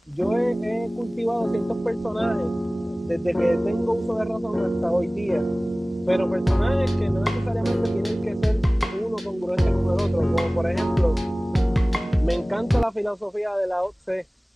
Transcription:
0.20 tine electric piano F#3 A#3 C#4 F4
0.25 tine electric piano G#4
1.40 tine electric piano F#3 A#3 C#4 F4
1.45 tine electric piano G#4
2.18 tine electric piano F#3 A#3 C#4 F4
2.23 tine electric piano G#4
3.34 tine electric piano F#3 A#3 C#4 F4
3.39 tine electric piano A#4
4.53 tine electric piano F#3 A#3 C#4 F4
4.58 tine electric piano A#4
5.29 tine electric piano F#3 A#3 C#4 F4
5.33 tine electric piano A#4
6.07 tine electric piano F#3 A#3 C#4 F4
6.12 tine electric piano G#4
6.46 picked electric bass F#1, tine electric piano F#3 A#3 C#4 F4, kick, closed hi-hat
6.51 tine electric piano G#4
6.87 closed hi-hat
7.08 picked electric bass G#1
7.26 cross-stick, closed hi-hat
7.63 tine electric piano F#3 A#3 C#4 F4, closed hi-hat
7.68 tine electric piano G#4
7.74 tine electric piano A#4
7.85 closed hi-hat
8.05 closed hi-hat
8.43 kick, closed hi-hat
8.63 kick, cross-stick, closed hi-hat
8.81 cross-stick, closed hi-hat
9.18 closed hi-hat
9.57 picked electric bass F#1, tine electric piano F#3 A#3 C#4 F4, kick, closed hi-hat
9.61 tine electric piano A#4
9.99 closed hi-hat
10.19 picked electric bass F1, tine electric piano F#3 A#3 C#4 F4
10.23 tine electric piano G#4
10.38 cross-stick, closed hi-hat
10.75 tine electric piano F#3 A#3 C#4 F4 A#5, closed hi-hat
10.79 tine electric piano G#4
10.97 kick, closed hi-hat
11.17 tine electric piano G#5, closed hi-hat
11.54 tine electric piano F3 F#3 A#3 C#4 F#5, kick, closed hi-hat
11.58 tine electric piano A#4
11.76 kick, cross-stick, closed hi-hat
11.93 tine electric piano D#5, cross-stick, closed hi-hat
12.13 kick
12.30 tine electric piano C#5, closed hi-hat
12.71 picked electric bass G#1, tine electric piano A#3 C4 D#4 G4, kick, closed hi-hat
12.76 tine electric piano G#4

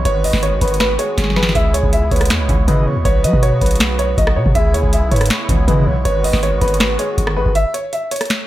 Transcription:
Already playing: accordion G#3 B3
0.05 808-style bass G#1, accordion D#3 F#4, soft synth lead B4, grand piano C#5, kick, closed hi-hat
0.24 grand piano D#5, open hi-hat
0.33 808-style bass G#1, kick, snare
0.43 grand piano C#5, closed hi-hat
0.61 808-style bass G#1, grand piano B4, soft synth lead C#5, kick, closed hi-hat
0.68 closed hi-hat
0.74 closed hi-hat
0.80 soft synth lead B4, grand piano B4, finger snap, snare, closed hi-hat
0.99 soft synth lead G#4, grand piano C#5, closed hi-hat
1.18 808-style bass G#1, kick, snare, closed hi-hat
1.24 snare
1.30 snare
1.36 grand piano B4, snare
1.43 snare
1.49 snare
1.55 808-style bass C#2, accordion C#3 E4, soft synth lead G#4, grand piano E5, kick, closed hi-hat
1.74 grand piano C#5, closed hi-hat
1.83 808-style bass C#2, kick
1.93 grand piano E5, closed hi-hat
2.11 808-style bass C#2, soft synth lead B4, grand piano C#5, kick, closed hi-hat
2.16 closed hi-hat
2.21 cross-stick, closed hi-hat
2.25 closed hi-hat
2.30 808-style bass E2, soft synth lead C#5, finger snap, snare, closed hi-hat
2.39 808-style bass C#2
2.49 808-style bass C#2, analog polysynth B2 C#3 E3, kick, closed hi-hat
2.68 analog polysynth B2 C#3 E3, 808-style bass C#3, grand piano B4, soft synth lead D#5, kick, closed hi-hat
2.86 soft synth lead C#5
2.96 808-style bass D#2
3.05 808-style bass B1, accordion C#3 F#3 F#4, soft synth lead B4, grand piano C#5, kick, closed hi-hat
3.24 808-style bass F#3, grand piano D#5, closed hi-hat
3.33 808-style bass B2, kick
3.43 grand piano C#5, closed hi-hat
3.61 808-style bass B1, grand piano B4, soft synth lead C#5, kick, closed hi-hat
3.66 closed hi-hat
3.71 closed hi-hat
3.76 closed hi-hat
3.80 soft synth lead B4, finger snap, snare, closed hi-hat
3.99 grand piano C#5, closed hi-hat
4.18 808-style bass B1, grand piano D#5, kick, closed hi-hat
4.27 cross-stick
4.36 808-style bass B2, grand piano C#5
4.46 808-style bass B2, kick
4.55 808-style bass C#2, accordion G#3 E4, soft synth lead G#4, grand piano E5, kick, closed hi-hat
4.74 808-style bass D#2, grand piano C#5, closed hi-hat
4.83 808-style bass C#2, kick
4.93 grand piano E5, closed hi-hat
5.02 808-style bass B1
5.11 808-style bass G#2, soft synth lead B4, grand piano C#5, kick, closed hi-hat
5.16 closed hi-hat
5.21 cross-stick, closed hi-hat
5.26 closed hi-hat
5.30 soft synth lead C#5, finger snap, snare, closed hi-hat
5.49 808-style bass C#2, analog polysynth B2 C#3 E3, kick, closed hi-hat
5.68 analog polysynth B2 C#3 E3, 808-style bass C#3, grand piano B4, soft synth lead D#5, kick, closed hi-hat
5.86 808-style bass B1, soft synth lead C#5
6.05 808-style bass G#1, accordion D#3 F#4, soft synth lead B4, grand piano C#5, kick, closed hi-hat
6.24 grand piano D#5, open hi-hat
6.33 808-style bass G#1, kick, snare
6.43 grand piano C#5, closed hi-hat
6.61 808-style bass G#1, grand piano B4, soft synth lead C#5, kick, closed hi-hat
6.68 closed hi-hat
6.74 closed hi-hat
6.80 soft synth lead B4, grand piano B4, finger snap, snare, closed hi-hat
6.99 soft synth lead G#4, grand piano C#5, closed hi-hat
7.18 808-style bass G#1, kick, closed hi-hat
7.27 cross-stick
7.37 grand piano B4
7.46 808-style bass G#1, kick
7.55 grand piano E5, closed hi-hat
7.74 grand piano C#5, closed hi-hat
7.93 grand piano E5, closed hi-hat
8.11 grand piano C#5, closed hi-hat
8.16 closed hi-hat
8.21 cross-stick, closed hi-hat
8.25 closed hi-hat
8.30 finger snap, snare, closed hi-hat

